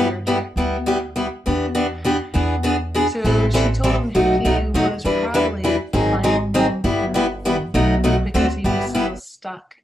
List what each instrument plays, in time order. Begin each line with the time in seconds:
Already playing: upright bass G2
0.27 steel-string acoustic guitar G3 B3 E4 G4
0.56 upright bass D2, steel-string acoustic guitar G3 B3 E4 G4
0.86 steel-string acoustic guitar G3 B3 E4 G4
1.16 steel-string acoustic guitar G3 B3 E4 G4
1.46 upright bass E2, steel-string acoustic guitar E3 B3 D4 G4
1.75 steel-string acoustic guitar E3 B3 D4 G4
2.04 steel-string acoustic guitar E3 B3 D4 G4
2.34 upright bass E2, steel-string acoustic guitar E3 B3 D4 G#4
2.63 steel-string acoustic guitar E3 B3 D4 G#4
2.95 steel-string acoustic guitar E3 B3 D4 G#4
3.24 upright bass A1, steel-string acoustic guitar E3 G3 C4 E4 A4
3.54 steel-string acoustic guitar E3 G3 C4 E4 A4
3.84 steel-string acoustic guitar E3 G3 C4 E4 A4
4.15 upright bass B1, steel-string acoustic guitar B2 F#3 A3 D#4 F#4
4.44 upright bass C2, steel-string acoustic guitar B2 F#3 A3 D#4 F#4
4.74 upright bass D#2, steel-string acoustic guitar B2 F#3 A3 D#4 F#4
5.04 upright bass E2, steel-string acoustic guitar E3 G3 D4 E4 B4
5.34 steel-string acoustic guitar E3 G3 D4 E4 B4
5.64 steel-string acoustic guitar E3 G3 D4 E4 B4
5.93 upright bass G#1, steel-string acoustic guitar D#3 F#3 C4 D#4 G#4
6.23 steel-string acoustic guitar D#3 F#3 C4 D#4 G#4
6.54 steel-string acoustic guitar D#3 F#3 C4 D#4 G#4
6.84 upright bass G1, steel-string acoustic guitar G3 B3 E4 G4
7.14 steel-string acoustic guitar G3 B3 E4 G4
7.45 steel-string acoustic guitar G3 B3 E4 G4
7.74 upright bass B1, steel-string acoustic guitar B2 F#3 A3 D#4 F#4
8.04 steel-string acoustic guitar B2 F#3 A3 D#4 F#4
8.34 upright bass D2, steel-string acoustic guitar D3 A3 C4 F#4 A4
8.64 upright bass G1, steel-string acoustic guitar G3 B3 E4 G4
8.95 steel-string acoustic guitar G3 B3 E4 G4